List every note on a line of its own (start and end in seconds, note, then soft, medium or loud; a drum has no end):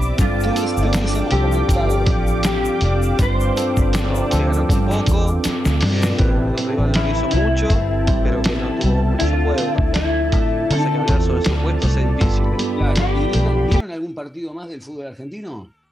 0.00 0.11 B1 medium
0.00 0.27 E3 medium
0.00 0.18 C4 medium
0.00 0.19 D4 medium
0.00 0.20 E4 medium
0.00 0.20 G4 medium
0.00 6.16 D5 medium
0.00 0.16 E5 medium
0.00 0.16 B5 medium
0.00 6.16 D6 medium
0.00 shaker soft
0.18 0.49 G1 loud
0.18 3.18 G2 medium
0.18 0.43 C4 medium
0.18 0.43 D4 medium
0.18 0.93 D4 medium
0.18 0.44 F4 medium
0.18 0.91 F4 medium
0.18 0.44 A4 medium
0.18 6.16 F5 medium
0.18 6.16 G5 medium
0.18 kick loud
0.18 closed hi-hat medium
0.18 shaker medium
0.40 shaker soft
0.55 1.03 C4 medium
0.55 1.68 C4 medium
0.55 1.03 D4 medium
0.55 1.04 F4 medium
0.55 1.04 A4 medium
0.55 closed hi-hat medium
0.55 shaker soft
0.77 1.20 G1 medium
0.77 shaker soft
0.93 2.81 D4 medium
0.93 snare loud
0.93 closed hi-hat medium
0.93 shaker medium
1.14 shaker soft
1.30 1.61 C2 medium
1.30 2.04 F3 medium
1.30 2.26 C4 medium
1.30 2.26 D4 medium
1.30 2.27 F4 medium
1.30 2.44 G4 medium
1.30 2.27 A4 medium
1.30 closed hi-hat medium
1.52 shaker soft
1.69 2.07 G1 medium
1.69 2.44 C4 medium
1.69 kick medium
1.69 closed hi-hat medium
1.69 shaker medium
1.90 shaker soft
2.06 2.67 A1 medium
2.06 4.32 F3 medium
2.06 kick loud
2.06 closed hi-hat medium
2.27 shaker soft
2.43 3.56 C4 medium
2.43 3.22 G4 medium
2.43 snare loud
2.43 closed hi-hat medium
2.43 shaker medium
2.65 shaker soft
2.81 3.12 F1 medium
2.81 3.18 D4 medium
2.81 closed hi-hat medium
3.02 shaker soft
3.18 3.49 G1 loud
3.18 6.20 G2 medium
3.18 3.44 C4 medium
3.18 3.44 D4 medium
3.18 3.94 D4 medium
3.18 3.44 F4 medium
3.18 3.45 B4 medium
3.18 5.42 C5 loud
3.18 kick loud
3.18 closed hi-hat medium
3.18 shaker medium
3.40 shaker soft
3.55 4.04 C4 medium
3.55 4.70 C4 medium
3.55 4.04 D4 medium
3.55 4.04 F4 medium
3.55 4.05 A4 medium
3.55 closed hi-hat medium
3.55 shaker soft
3.77 4.21 G1 medium
3.77 kick medium
3.77 shaker soft
3.93 5.82 D4 medium
3.93 snare loud
3.93 closed hi-hat medium
3.93 shaker medium
4.15 shaker soft
4.30 4.62 D2 medium
4.30 5.07 F3 medium
4.30 5.26 C4 medium
4.30 5.27 D4 medium
4.30 5.27 F4 medium
4.30 5.27 A4 medium
4.30 closed hi-hat medium
4.30 shaker soft
4.53 shaker soft
4.69 4.99 G2 loud
4.69 5.45 C4 medium
4.69 kick medium
4.69 closed hi-hat medium
4.69 shaker medium
4.91 snare soft
4.91 shaker soft
5.06 5.37 E2 medium
5.06 kick loud
5.06 closed hi-hat medium
5.06 shaker soft
5.27 shaker soft
5.44 6.58 C4 medium
5.44 muted fingered electric bass stroke soft
5.44 snare medium
5.44 closed hi-hat medium
5.44 shaker medium
5.65 5.79 D2 medium
5.65 snare medium
5.65 shaker soft
5.81 6.12 G2 medium
5.81 6.29 D4 medium
5.81 snare medium
5.81 open hi-hat soft
6.03 snare medium
6.03 shaker soft
6.18 6.50 A1 loud
6.18 9.21 A2 medium
6.18 7.15 C4 medium
6.18 7.15 E4 medium
6.18 7.15 G4 medium
6.18 12.17 A4 medium
6.18 7.16 B4 loud
6.18 9.17 E5 medium
6.18 9.17 G5 medium
6.18 12.17 A5 medium
6.18 kick loud
6.18 closed hi-hat medium
6.58 7.70 C4 medium
6.58 closed hi-hat medium
6.78 7.22 A1 medium
6.94 7.31 E4 medium
6.94 8.45 E4 medium
6.94 snare loud
6.94 closed hi-hat medium
7.31 7.63 C2 medium
7.31 8.07 G3 medium
7.31 9.17 E4 medium
7.31 closed hi-hat medium
7.70 8.08 G1 medium
7.70 9.58 C4 medium
7.70 kick medium
7.70 closed hi-hat medium
8.06 8.68 A1 medium
8.06 8.82 G3 medium
8.06 8.77 C4 medium
8.06 8.78 E4 medium
8.06 8.78 G4 medium
8.06 8.79 C5 medium
8.06 kick medium
8.06 closed hi-hat medium
8.44 9.30 E4 medium
8.44 snare loud
8.44 closed hi-hat medium
8.81 9.13 C2 medium
8.81 9.29 G3 medium
8.81 closed hi-hat medium
9.19 9.51 D2 medium
9.19 12.71 D3 medium
9.19 10.15 C4 medium
9.19 9.73 F4 medium
9.19 10.16 F4 medium
9.19 10.16 A4 medium
9.19 13.80 D5 medium
9.19 10.15 E5 medium
9.19 closed hi-hat medium
9.58 10.71 C4 medium
9.58 closed hi-hat medium
9.73 9.94 E4 medium
9.78 10.33 D2 medium
9.78 kick medium
9.94 10.73 E4 medium
9.94 snare loud
9.94 closed hi-hat medium
10.32 10.63 A2 medium
10.32 11.08 A3 medium
10.32 kick medium
10.32 closed hi-hat medium
10.70 11.01 D3 loud
10.70 12.30 C4 medium
10.70 11.80 A4 medium
10.70 closed hi-hat medium
11.08 11.39 E2 medium
11.08 11.82 A3 medium
11.08 11.79 C4 medium
11.08 11.79 E4 medium
11.08 11.80 F4 medium
11.08 11.80 A4 medium
11.08 kick medium
11.08 closed hi-hat medium
11.44 11.76 D2 medium
11.44 12.62 F4 medium
11.44 snare loud
11.44 closed hi-hat medium
11.82 12.13 C2 medium
11.82 12.29 A3 medium
11.82 closed hi-hat medium
12.20 12.51 G1 loud
12.20 13.80 G2 medium
12.20 13.16 B3 medium
12.20 13.16 D4 medium
12.20 13.17 F4 medium
12.20 13.80 G4 medium
12.20 13.17 A4 medium
12.20 13.80 B5 medium
12.20 kick loud
12.20 closed hi-hat medium
12.59 13.71 B3 medium
12.59 closed hi-hat medium
12.80 13.23 G1 medium
12.95 13.80 D4 medium
12.95 snare loud
12.95 closed hi-hat medium
12.99 13.73 G4 medium
13.33 13.64 B1 medium
13.33 13.80 F3 medium
13.33 closed hi-hat medium
13.71 13.80 F1 loud
13.71 13.80 B3 medium
13.71 13.80 G4 medium
13.71 kick medium
13.71 closed hi-hat medium